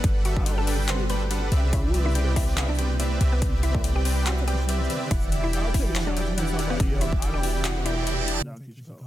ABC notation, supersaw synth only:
X:1
M:4/4
L:1/16
Q:"Swing 16ths" 1/4=142
K:Clyd
V:1 name="Supersaw synth"
z2 [G,DABe]2 [G,DABg]2 [G,DABg]2 [G,DABf] z [G,DABg] z [G,DABf]2 [CGBde]2 | [CGBde]2 [CGBde]2 [CGBdg]2 [CGBg]2 [CGBde] z [CGBdg] z [CGBde]2 [CGBde]2 | [CGBd]2 [CGBde]2 [CGBdg]2 [CGBdg]2 [CGBde] z [CGBdg] z [CGBde]2 [CGBde]2 | [E,E]2 [E,EGde]2 [E,EGdg]2 [E,EGg]2 [E,EGdf] z [E,EGdg] z [E,EGdf]2 [E,EGdf]2 |
[E,EGdf]2 [E,EGde]2 [E,EGdg]2 [E,EGdg]2 [E,EGdf] z [E,EGdg] [E,EGdg] [E,EGdg]2 [E,EGda] [E,EGdg] |]